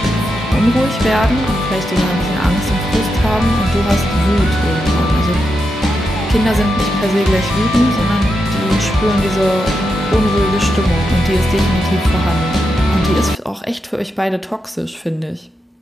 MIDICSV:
0, 0, Header, 1, 5, 480
1, 0, Start_track
1, 0, Tempo, 480769
1, 1486, Time_signature, 4, 2, 24, 8
1, 13330, End_track
2, 0, Start_track
2, 0, Title_t, "Lead electric guitar"
2, 0, Program_c, 0, 29
2, 0, Note_on_c, 0, 72, 71
2, 520, Note_on_c, 0, 76, 108
2, 553, Note_off_c, 0, 72, 0
2, 1204, Note_off_c, 0, 76, 0
2, 1468, Note_on_c, 0, 74, 100
2, 1714, Note_on_c, 0, 71, 92
2, 1725, Note_off_c, 0, 74, 0
2, 1953, Note_off_c, 0, 71, 0
2, 1965, Note_on_c, 0, 71, 91
2, 2190, Note_off_c, 0, 71, 0
2, 2215, Note_on_c, 0, 69, 84
2, 2457, Note_off_c, 0, 69, 0
2, 2461, Note_on_c, 0, 71, 93
2, 2691, Note_off_c, 0, 71, 0
2, 2703, Note_on_c, 0, 71, 74
2, 3143, Note_off_c, 0, 71, 0
2, 3395, Note_on_c, 0, 74, 95
2, 3625, Note_off_c, 0, 74, 0
2, 3629, Note_on_c, 0, 76, 103
2, 4364, Note_on_c, 0, 78, 112
2, 4381, Note_off_c, 0, 76, 0
2, 4813, Note_off_c, 0, 78, 0
2, 4868, Note_on_c, 0, 74, 100
2, 5333, Note_on_c, 0, 71, 90
2, 5353, Note_off_c, 0, 74, 0
2, 5814, Note_off_c, 0, 71, 0
2, 5818, Note_on_c, 0, 69, 80
2, 6307, Note_off_c, 0, 69, 0
2, 6315, Note_on_c, 0, 71, 95
2, 6516, Note_on_c, 0, 74, 87
2, 6548, Note_off_c, 0, 71, 0
2, 6968, Note_off_c, 0, 74, 0
2, 7253, Note_on_c, 0, 72, 81
2, 7473, Note_off_c, 0, 72, 0
2, 7490, Note_on_c, 0, 74, 84
2, 8167, Note_off_c, 0, 74, 0
2, 8214, Note_on_c, 0, 76, 113
2, 8655, Note_off_c, 0, 76, 0
2, 8683, Note_on_c, 0, 72, 83
2, 8906, Note_off_c, 0, 72, 0
2, 8924, Note_on_c, 0, 74, 91
2, 9158, Note_off_c, 0, 74, 0
2, 9162, Note_on_c, 0, 76, 93
2, 10111, Note_off_c, 0, 76, 0
2, 10115, Note_on_c, 0, 74, 81
2, 10798, Note_off_c, 0, 74, 0
2, 11066, Note_on_c, 0, 71, 83
2, 12042, Note_on_c, 0, 76, 95
2, 12063, Note_off_c, 0, 71, 0
2, 13008, Note_off_c, 0, 76, 0
2, 13012, Note_on_c, 0, 74, 100
2, 13231, Note_off_c, 0, 74, 0
2, 13264, Note_on_c, 0, 76, 98
2, 13330, Note_off_c, 0, 76, 0
2, 13330, End_track
3, 0, Start_track
3, 0, Title_t, "Distorted electric guitar"
3, 0, Program_c, 1, 30
3, 0, Note_on_c, 1, 45, 84
3, 0, Note_on_c, 1, 52, 89
3, 0, Note_on_c, 1, 57, 87
3, 0, Note_on_c, 1, 60, 90
3, 0, Note_on_c, 1, 64, 89
3, 262, Note_off_c, 1, 64, 0
3, 269, Note_off_c, 1, 45, 0
3, 271, Note_off_c, 1, 60, 0
3, 274, Note_off_c, 1, 52, 0
3, 274, Note_on_c, 1, 64, 86
3, 277, Note_off_c, 1, 57, 0
3, 283, Note_on_c, 1, 60, 75
3, 290, Note_on_c, 1, 57, 70
3, 298, Note_on_c, 1, 52, 73
3, 307, Note_on_c, 1, 45, 66
3, 984, Note_off_c, 1, 45, 0
3, 986, Note_off_c, 1, 64, 0
3, 991, Note_off_c, 1, 60, 0
3, 992, Note_off_c, 1, 52, 0
3, 994, Note_off_c, 1, 57, 0
3, 996, Note_on_c, 1, 45, 76
3, 1004, Note_on_c, 1, 52, 83
3, 1010, Note_on_c, 1, 57, 76
3, 1017, Note_on_c, 1, 60, 87
3, 1025, Note_on_c, 1, 64, 88
3, 1226, Note_off_c, 1, 45, 0
3, 1231, Note_off_c, 1, 52, 0
3, 1234, Note_off_c, 1, 57, 0
3, 1237, Note_off_c, 1, 60, 0
3, 1237, Note_on_c, 1, 43, 83
3, 1241, Note_off_c, 1, 64, 0
3, 1244, Note_on_c, 1, 50, 81
3, 1253, Note_on_c, 1, 59, 94
3, 1255, Note_on_c, 1, 55, 82
3, 1258, Note_on_c, 1, 62, 101
3, 1941, Note_off_c, 1, 43, 0
3, 1946, Note_off_c, 1, 50, 0
3, 1953, Note_on_c, 1, 43, 68
3, 1954, Note_off_c, 1, 55, 0
3, 1958, Note_on_c, 1, 50, 77
3, 1959, Note_off_c, 1, 62, 0
3, 1966, Note_on_c, 1, 55, 89
3, 1967, Note_off_c, 1, 59, 0
3, 1971, Note_on_c, 1, 59, 79
3, 1978, Note_on_c, 1, 62, 81
3, 2667, Note_off_c, 1, 43, 0
3, 2668, Note_off_c, 1, 62, 0
3, 2669, Note_off_c, 1, 50, 0
3, 2671, Note_off_c, 1, 59, 0
3, 2673, Note_off_c, 1, 55, 0
3, 2680, Note_on_c, 1, 62, 72
3, 2683, Note_on_c, 1, 59, 74
3, 2695, Note_on_c, 1, 55, 67
3, 2698, Note_on_c, 1, 50, 74
3, 2708, Note_on_c, 1, 43, 66
3, 3150, Note_off_c, 1, 62, 0
3, 3152, Note_off_c, 1, 55, 0
3, 3152, Note_off_c, 1, 59, 0
3, 3153, Note_off_c, 1, 50, 0
3, 3157, Note_on_c, 1, 52, 91
3, 3164, Note_off_c, 1, 43, 0
3, 3164, Note_on_c, 1, 55, 93
3, 3173, Note_on_c, 1, 59, 103
3, 3186, Note_on_c, 1, 64, 91
3, 3869, Note_off_c, 1, 52, 0
3, 3873, Note_off_c, 1, 55, 0
3, 3877, Note_off_c, 1, 59, 0
3, 3884, Note_off_c, 1, 64, 0
3, 3888, Note_on_c, 1, 52, 74
3, 3899, Note_on_c, 1, 55, 82
3, 3905, Note_on_c, 1, 59, 84
3, 3910, Note_on_c, 1, 64, 82
3, 4355, Note_off_c, 1, 52, 0
3, 4360, Note_off_c, 1, 55, 0
3, 4363, Note_off_c, 1, 59, 0
3, 4366, Note_off_c, 1, 64, 0
3, 4373, Note_on_c, 1, 50, 82
3, 4378, Note_on_c, 1, 54, 90
3, 4391, Note_on_c, 1, 59, 93
3, 4397, Note_on_c, 1, 62, 96
3, 5077, Note_off_c, 1, 50, 0
3, 5079, Note_off_c, 1, 54, 0
3, 5086, Note_off_c, 1, 59, 0
3, 5089, Note_off_c, 1, 62, 0
3, 5091, Note_on_c, 1, 50, 85
3, 5102, Note_on_c, 1, 54, 92
3, 5116, Note_on_c, 1, 57, 91
3, 5121, Note_on_c, 1, 62, 92
3, 5796, Note_off_c, 1, 50, 0
3, 5801, Note_off_c, 1, 54, 0
3, 5808, Note_off_c, 1, 57, 0
3, 5808, Note_on_c, 1, 50, 76
3, 5811, Note_off_c, 1, 62, 0
3, 5815, Note_on_c, 1, 54, 75
3, 5830, Note_on_c, 1, 57, 80
3, 5840, Note_on_c, 1, 62, 74
3, 6274, Note_off_c, 1, 50, 0
3, 6277, Note_off_c, 1, 54, 0
3, 6278, Note_on_c, 1, 43, 80
3, 6285, Note_off_c, 1, 57, 0
3, 6288, Note_on_c, 1, 50, 85
3, 6289, Note_off_c, 1, 62, 0
3, 6297, Note_on_c, 1, 55, 94
3, 6303, Note_on_c, 1, 59, 92
3, 6307, Note_on_c, 1, 62, 104
3, 6987, Note_off_c, 1, 62, 0
3, 6988, Note_off_c, 1, 43, 0
3, 6993, Note_off_c, 1, 50, 0
3, 6996, Note_off_c, 1, 59, 0
3, 6997, Note_off_c, 1, 55, 0
3, 6999, Note_on_c, 1, 62, 75
3, 7008, Note_on_c, 1, 59, 78
3, 7014, Note_on_c, 1, 55, 82
3, 7025, Note_on_c, 1, 50, 66
3, 7027, Note_on_c, 1, 43, 66
3, 7229, Note_off_c, 1, 62, 0
3, 7233, Note_off_c, 1, 43, 0
3, 7233, Note_off_c, 1, 59, 0
3, 7236, Note_off_c, 1, 55, 0
3, 7237, Note_on_c, 1, 45, 83
3, 7242, Note_off_c, 1, 50, 0
3, 7246, Note_on_c, 1, 52, 82
3, 7252, Note_on_c, 1, 57, 91
3, 7259, Note_on_c, 1, 60, 97
3, 7265, Note_on_c, 1, 64, 95
3, 7946, Note_off_c, 1, 45, 0
3, 7950, Note_off_c, 1, 64, 0
3, 7951, Note_off_c, 1, 52, 0
3, 7954, Note_off_c, 1, 57, 0
3, 7958, Note_off_c, 1, 60, 0
3, 7962, Note_on_c, 1, 64, 87
3, 7975, Note_on_c, 1, 60, 78
3, 7982, Note_on_c, 1, 57, 73
3, 7985, Note_on_c, 1, 52, 69
3, 7990, Note_on_c, 1, 45, 69
3, 8668, Note_off_c, 1, 64, 0
3, 8669, Note_off_c, 1, 45, 0
3, 8675, Note_off_c, 1, 60, 0
3, 8678, Note_off_c, 1, 57, 0
3, 8680, Note_off_c, 1, 52, 0
3, 8681, Note_on_c, 1, 45, 76
3, 8690, Note_on_c, 1, 52, 87
3, 8692, Note_on_c, 1, 57, 87
3, 8703, Note_on_c, 1, 60, 81
3, 8709, Note_on_c, 1, 64, 96
3, 8908, Note_off_c, 1, 45, 0
3, 8912, Note_off_c, 1, 52, 0
3, 8914, Note_off_c, 1, 57, 0
3, 8918, Note_on_c, 1, 43, 88
3, 8919, Note_off_c, 1, 60, 0
3, 8922, Note_off_c, 1, 64, 0
3, 8930, Note_on_c, 1, 50, 91
3, 8931, Note_on_c, 1, 55, 95
3, 8943, Note_on_c, 1, 59, 92
3, 8946, Note_on_c, 1, 62, 88
3, 9626, Note_off_c, 1, 43, 0
3, 9631, Note_off_c, 1, 50, 0
3, 9632, Note_off_c, 1, 55, 0
3, 9639, Note_on_c, 1, 43, 80
3, 9640, Note_off_c, 1, 62, 0
3, 9645, Note_on_c, 1, 50, 76
3, 9650, Note_on_c, 1, 55, 75
3, 9653, Note_off_c, 1, 59, 0
3, 9657, Note_on_c, 1, 59, 82
3, 9663, Note_on_c, 1, 62, 78
3, 10346, Note_off_c, 1, 43, 0
3, 10349, Note_off_c, 1, 50, 0
3, 10351, Note_off_c, 1, 55, 0
3, 10352, Note_off_c, 1, 62, 0
3, 10355, Note_off_c, 1, 59, 0
3, 10364, Note_on_c, 1, 62, 77
3, 10369, Note_on_c, 1, 59, 70
3, 10377, Note_on_c, 1, 55, 72
3, 10384, Note_on_c, 1, 50, 66
3, 10386, Note_on_c, 1, 43, 60
3, 10828, Note_off_c, 1, 62, 0
3, 10831, Note_off_c, 1, 59, 0
3, 10832, Note_off_c, 1, 55, 0
3, 10833, Note_off_c, 1, 50, 0
3, 10837, Note_on_c, 1, 52, 83
3, 10840, Note_off_c, 1, 43, 0
3, 10844, Note_on_c, 1, 55, 89
3, 10857, Note_on_c, 1, 59, 97
3, 10863, Note_on_c, 1, 64, 96
3, 11537, Note_off_c, 1, 52, 0
3, 11549, Note_off_c, 1, 55, 0
3, 11549, Note_on_c, 1, 52, 68
3, 11555, Note_off_c, 1, 59, 0
3, 11558, Note_off_c, 1, 64, 0
3, 11560, Note_on_c, 1, 55, 77
3, 11568, Note_on_c, 1, 59, 86
3, 11574, Note_on_c, 1, 64, 85
3, 12021, Note_off_c, 1, 52, 0
3, 12025, Note_on_c, 1, 50, 81
3, 12026, Note_off_c, 1, 55, 0
3, 12031, Note_off_c, 1, 59, 0
3, 12034, Note_off_c, 1, 64, 0
3, 12035, Note_on_c, 1, 54, 91
3, 12042, Note_on_c, 1, 59, 101
3, 12051, Note_on_c, 1, 62, 86
3, 12734, Note_off_c, 1, 50, 0
3, 12745, Note_off_c, 1, 54, 0
3, 12746, Note_on_c, 1, 50, 81
3, 12748, Note_off_c, 1, 59, 0
3, 12753, Note_off_c, 1, 62, 0
3, 12761, Note_on_c, 1, 54, 100
3, 12768, Note_on_c, 1, 57, 103
3, 12780, Note_on_c, 1, 62, 90
3, 13330, Note_off_c, 1, 50, 0
3, 13330, Note_off_c, 1, 54, 0
3, 13330, Note_off_c, 1, 57, 0
3, 13330, Note_off_c, 1, 62, 0
3, 13330, End_track
4, 0, Start_track
4, 0, Title_t, "Fingered electric bass"
4, 0, Program_c, 2, 33
4, 31, Note_on_c, 2, 33, 83
4, 199, Note_off_c, 2, 33, 0
4, 275, Note_on_c, 2, 33, 70
4, 442, Note_off_c, 2, 33, 0
4, 515, Note_on_c, 2, 33, 85
4, 846, Note_off_c, 2, 33, 0
4, 998, Note_on_c, 2, 30, 92
4, 1165, Note_off_c, 2, 30, 0
4, 1235, Note_on_c, 2, 31, 82
4, 1403, Note_off_c, 2, 31, 0
4, 1479, Note_on_c, 2, 31, 100
4, 1810, Note_off_c, 2, 31, 0
4, 1958, Note_on_c, 2, 31, 76
4, 2125, Note_off_c, 2, 31, 0
4, 2199, Note_on_c, 2, 31, 78
4, 2366, Note_off_c, 2, 31, 0
4, 2443, Note_on_c, 2, 31, 93
4, 2609, Note_off_c, 2, 31, 0
4, 2683, Note_on_c, 2, 31, 86
4, 2849, Note_off_c, 2, 31, 0
4, 2919, Note_on_c, 2, 30, 95
4, 3086, Note_off_c, 2, 30, 0
4, 3166, Note_on_c, 2, 28, 87
4, 3331, Note_off_c, 2, 28, 0
4, 3401, Note_on_c, 2, 28, 96
4, 3568, Note_off_c, 2, 28, 0
4, 3644, Note_on_c, 2, 28, 78
4, 3810, Note_off_c, 2, 28, 0
4, 3884, Note_on_c, 2, 28, 84
4, 4050, Note_off_c, 2, 28, 0
4, 4130, Note_on_c, 2, 37, 78
4, 4294, Note_off_c, 2, 37, 0
4, 4373, Note_on_c, 2, 38, 85
4, 4699, Note_off_c, 2, 38, 0
4, 4850, Note_on_c, 2, 38, 88
4, 5014, Note_off_c, 2, 38, 0
4, 5092, Note_on_c, 2, 38, 77
4, 5255, Note_off_c, 2, 38, 0
4, 5334, Note_on_c, 2, 38, 92
4, 5660, Note_off_c, 2, 38, 0
4, 5809, Note_on_c, 2, 38, 80
4, 5973, Note_off_c, 2, 38, 0
4, 6053, Note_on_c, 2, 30, 83
4, 6215, Note_off_c, 2, 30, 0
4, 6298, Note_on_c, 2, 31, 77
4, 6458, Note_off_c, 2, 31, 0
4, 6534, Note_on_c, 2, 31, 77
4, 6696, Note_off_c, 2, 31, 0
4, 6768, Note_on_c, 2, 31, 85
4, 7095, Note_off_c, 2, 31, 0
4, 7251, Note_on_c, 2, 33, 89
4, 7413, Note_off_c, 2, 33, 0
4, 7492, Note_on_c, 2, 33, 78
4, 7654, Note_off_c, 2, 33, 0
4, 7726, Note_on_c, 2, 33, 85
4, 7889, Note_off_c, 2, 33, 0
4, 7973, Note_on_c, 2, 33, 74
4, 8134, Note_off_c, 2, 33, 0
4, 8211, Note_on_c, 2, 33, 89
4, 8536, Note_off_c, 2, 33, 0
4, 8695, Note_on_c, 2, 33, 78
4, 8855, Note_off_c, 2, 33, 0
4, 8927, Note_on_c, 2, 31, 89
4, 9089, Note_off_c, 2, 31, 0
4, 9170, Note_on_c, 2, 31, 98
4, 9495, Note_off_c, 2, 31, 0
4, 9648, Note_on_c, 2, 31, 86
4, 9810, Note_off_c, 2, 31, 0
4, 9889, Note_on_c, 2, 31, 73
4, 10051, Note_off_c, 2, 31, 0
4, 10118, Note_on_c, 2, 31, 93
4, 10283, Note_off_c, 2, 31, 0
4, 10361, Note_on_c, 2, 31, 79
4, 10525, Note_off_c, 2, 31, 0
4, 10606, Note_on_c, 2, 38, 85
4, 10768, Note_off_c, 2, 38, 0
4, 10842, Note_on_c, 2, 28, 83
4, 11006, Note_off_c, 2, 28, 0
4, 11075, Note_on_c, 2, 28, 98
4, 11241, Note_off_c, 2, 28, 0
4, 11330, Note_on_c, 2, 28, 79
4, 11491, Note_off_c, 2, 28, 0
4, 11561, Note_on_c, 2, 28, 92
4, 11725, Note_off_c, 2, 28, 0
4, 11794, Note_on_c, 2, 40, 73
4, 11960, Note_off_c, 2, 40, 0
4, 12031, Note_on_c, 2, 38, 88
4, 12362, Note_off_c, 2, 38, 0
4, 12514, Note_on_c, 2, 38, 84
4, 12753, Note_off_c, 2, 38, 0
4, 12757, Note_on_c, 2, 38, 90
4, 12923, Note_off_c, 2, 38, 0
4, 12994, Note_on_c, 2, 38, 94
4, 13325, Note_off_c, 2, 38, 0
4, 13330, End_track
5, 0, Start_track
5, 0, Title_t, "Drums"
5, 32, Note_on_c, 9, 46, 74
5, 44, Note_on_c, 9, 38, 108
5, 132, Note_off_c, 9, 46, 0
5, 144, Note_off_c, 9, 38, 0
5, 275, Note_on_c, 9, 46, 55
5, 375, Note_off_c, 9, 46, 0
5, 515, Note_on_c, 9, 46, 65
5, 516, Note_on_c, 9, 36, 96
5, 615, Note_off_c, 9, 46, 0
5, 616, Note_off_c, 9, 36, 0
5, 761, Note_on_c, 9, 46, 52
5, 861, Note_off_c, 9, 46, 0
5, 994, Note_on_c, 9, 46, 71
5, 1006, Note_on_c, 9, 38, 99
5, 1093, Note_off_c, 9, 46, 0
5, 1105, Note_off_c, 9, 38, 0
5, 1232, Note_on_c, 9, 46, 53
5, 1236, Note_on_c, 9, 36, 99
5, 1332, Note_off_c, 9, 46, 0
5, 1335, Note_off_c, 9, 36, 0
5, 1363, Note_on_c, 9, 38, 32
5, 1463, Note_off_c, 9, 38, 0
5, 1473, Note_on_c, 9, 46, 64
5, 1573, Note_off_c, 9, 46, 0
5, 1714, Note_on_c, 9, 46, 54
5, 1814, Note_off_c, 9, 46, 0
5, 1956, Note_on_c, 9, 46, 80
5, 1968, Note_on_c, 9, 38, 111
5, 2056, Note_off_c, 9, 46, 0
5, 2068, Note_off_c, 9, 38, 0
5, 2197, Note_on_c, 9, 46, 58
5, 2297, Note_off_c, 9, 46, 0
5, 2438, Note_on_c, 9, 46, 69
5, 2440, Note_on_c, 9, 36, 89
5, 2538, Note_off_c, 9, 46, 0
5, 2540, Note_off_c, 9, 36, 0
5, 2574, Note_on_c, 9, 38, 34
5, 2674, Note_off_c, 9, 38, 0
5, 2682, Note_on_c, 9, 36, 68
5, 2683, Note_on_c, 9, 46, 53
5, 2782, Note_off_c, 9, 36, 0
5, 2783, Note_off_c, 9, 46, 0
5, 2916, Note_on_c, 9, 46, 82
5, 2928, Note_on_c, 9, 38, 101
5, 3016, Note_off_c, 9, 46, 0
5, 3028, Note_off_c, 9, 38, 0
5, 3164, Note_on_c, 9, 36, 93
5, 3165, Note_on_c, 9, 46, 58
5, 3264, Note_off_c, 9, 36, 0
5, 3265, Note_off_c, 9, 46, 0
5, 3411, Note_on_c, 9, 46, 78
5, 3511, Note_off_c, 9, 46, 0
5, 3657, Note_on_c, 9, 46, 58
5, 3757, Note_off_c, 9, 46, 0
5, 3892, Note_on_c, 9, 46, 79
5, 3904, Note_on_c, 9, 38, 108
5, 3991, Note_off_c, 9, 46, 0
5, 4003, Note_off_c, 9, 38, 0
5, 4129, Note_on_c, 9, 46, 57
5, 4229, Note_off_c, 9, 46, 0
5, 4371, Note_on_c, 9, 36, 104
5, 4372, Note_on_c, 9, 46, 67
5, 4471, Note_off_c, 9, 36, 0
5, 4472, Note_off_c, 9, 46, 0
5, 4509, Note_on_c, 9, 38, 30
5, 4609, Note_off_c, 9, 38, 0
5, 4610, Note_on_c, 9, 46, 49
5, 4710, Note_off_c, 9, 46, 0
5, 4847, Note_on_c, 9, 46, 76
5, 4859, Note_on_c, 9, 38, 100
5, 4947, Note_off_c, 9, 46, 0
5, 4959, Note_off_c, 9, 38, 0
5, 5089, Note_on_c, 9, 46, 51
5, 5091, Note_on_c, 9, 36, 103
5, 5188, Note_off_c, 9, 46, 0
5, 5191, Note_off_c, 9, 36, 0
5, 5217, Note_on_c, 9, 38, 31
5, 5317, Note_off_c, 9, 38, 0
5, 5329, Note_on_c, 9, 46, 77
5, 5429, Note_off_c, 9, 46, 0
5, 5578, Note_on_c, 9, 46, 55
5, 5678, Note_off_c, 9, 46, 0
5, 5812, Note_on_c, 9, 46, 77
5, 5824, Note_on_c, 9, 38, 108
5, 5912, Note_off_c, 9, 46, 0
5, 5924, Note_off_c, 9, 38, 0
5, 6051, Note_on_c, 9, 46, 56
5, 6151, Note_off_c, 9, 46, 0
5, 6291, Note_on_c, 9, 46, 67
5, 6294, Note_on_c, 9, 36, 95
5, 6390, Note_off_c, 9, 46, 0
5, 6394, Note_off_c, 9, 36, 0
5, 6534, Note_on_c, 9, 36, 69
5, 6538, Note_on_c, 9, 46, 57
5, 6634, Note_off_c, 9, 36, 0
5, 6638, Note_off_c, 9, 46, 0
5, 6777, Note_on_c, 9, 46, 78
5, 6789, Note_on_c, 9, 38, 106
5, 6877, Note_off_c, 9, 46, 0
5, 6889, Note_off_c, 9, 38, 0
5, 7016, Note_on_c, 9, 46, 57
5, 7116, Note_off_c, 9, 46, 0
5, 7145, Note_on_c, 9, 38, 33
5, 7245, Note_off_c, 9, 38, 0
5, 7247, Note_on_c, 9, 49, 93
5, 7251, Note_on_c, 9, 36, 109
5, 7347, Note_off_c, 9, 49, 0
5, 7351, Note_off_c, 9, 36, 0
5, 7483, Note_on_c, 9, 46, 59
5, 7583, Note_off_c, 9, 46, 0
5, 7722, Note_on_c, 9, 46, 84
5, 7734, Note_on_c, 9, 38, 115
5, 7821, Note_off_c, 9, 46, 0
5, 7833, Note_off_c, 9, 38, 0
5, 7966, Note_on_c, 9, 46, 58
5, 8066, Note_off_c, 9, 46, 0
5, 8205, Note_on_c, 9, 46, 75
5, 8210, Note_on_c, 9, 36, 89
5, 8304, Note_off_c, 9, 46, 0
5, 8310, Note_off_c, 9, 36, 0
5, 8442, Note_on_c, 9, 46, 58
5, 8541, Note_off_c, 9, 46, 0
5, 8685, Note_on_c, 9, 46, 73
5, 8697, Note_on_c, 9, 38, 99
5, 8785, Note_off_c, 9, 46, 0
5, 8797, Note_off_c, 9, 38, 0
5, 8925, Note_on_c, 9, 46, 55
5, 8927, Note_on_c, 9, 36, 92
5, 9025, Note_off_c, 9, 46, 0
5, 9027, Note_off_c, 9, 36, 0
5, 9066, Note_on_c, 9, 38, 31
5, 9165, Note_on_c, 9, 46, 65
5, 9166, Note_off_c, 9, 38, 0
5, 9265, Note_off_c, 9, 46, 0
5, 9408, Note_on_c, 9, 46, 55
5, 9508, Note_off_c, 9, 46, 0
5, 9646, Note_on_c, 9, 46, 82
5, 9658, Note_on_c, 9, 38, 107
5, 9745, Note_off_c, 9, 46, 0
5, 9757, Note_off_c, 9, 38, 0
5, 9881, Note_on_c, 9, 46, 56
5, 9981, Note_off_c, 9, 46, 0
5, 10115, Note_on_c, 9, 46, 70
5, 10121, Note_on_c, 9, 36, 91
5, 10215, Note_off_c, 9, 46, 0
5, 10221, Note_off_c, 9, 36, 0
5, 10249, Note_on_c, 9, 38, 33
5, 10349, Note_off_c, 9, 38, 0
5, 10357, Note_on_c, 9, 46, 51
5, 10359, Note_on_c, 9, 36, 75
5, 10457, Note_off_c, 9, 46, 0
5, 10459, Note_off_c, 9, 36, 0
5, 10591, Note_on_c, 9, 46, 73
5, 10603, Note_on_c, 9, 38, 105
5, 10691, Note_off_c, 9, 46, 0
5, 10703, Note_off_c, 9, 38, 0
5, 10837, Note_on_c, 9, 36, 96
5, 10839, Note_on_c, 9, 46, 59
5, 10937, Note_off_c, 9, 36, 0
5, 10939, Note_off_c, 9, 46, 0
5, 10974, Note_on_c, 9, 38, 34
5, 11073, Note_off_c, 9, 38, 0
5, 11076, Note_on_c, 9, 46, 76
5, 11176, Note_off_c, 9, 46, 0
5, 11321, Note_on_c, 9, 46, 62
5, 11420, Note_off_c, 9, 46, 0
5, 11558, Note_on_c, 9, 46, 88
5, 11570, Note_on_c, 9, 38, 120
5, 11658, Note_off_c, 9, 46, 0
5, 11670, Note_off_c, 9, 38, 0
5, 11796, Note_on_c, 9, 46, 57
5, 11896, Note_off_c, 9, 46, 0
5, 12029, Note_on_c, 9, 46, 72
5, 12033, Note_on_c, 9, 36, 99
5, 12129, Note_off_c, 9, 46, 0
5, 12133, Note_off_c, 9, 36, 0
5, 12271, Note_on_c, 9, 46, 51
5, 12371, Note_off_c, 9, 46, 0
5, 12512, Note_on_c, 9, 46, 80
5, 12524, Note_on_c, 9, 38, 110
5, 12611, Note_off_c, 9, 46, 0
5, 12623, Note_off_c, 9, 38, 0
5, 12756, Note_on_c, 9, 36, 102
5, 12757, Note_on_c, 9, 46, 59
5, 12856, Note_off_c, 9, 36, 0
5, 12857, Note_off_c, 9, 46, 0
5, 12895, Note_on_c, 9, 38, 32
5, 12994, Note_off_c, 9, 38, 0
5, 13011, Note_on_c, 9, 38, 61
5, 13111, Note_off_c, 9, 38, 0
5, 13130, Note_on_c, 9, 38, 63
5, 13230, Note_off_c, 9, 38, 0
5, 13256, Note_on_c, 9, 38, 66
5, 13330, Note_off_c, 9, 38, 0
5, 13330, End_track
0, 0, End_of_file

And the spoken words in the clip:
unruhig werden und vielleicht sogar ein bisschen Angst und Frust haben und du hast Wut irgendwann. Also Kinder sind nicht per se gleich wütend, sondern die spüren diese unruhige Stimmung und die ist definitiv vorhanden. Und die ist auch echt für euch beide toxisch, finde ich.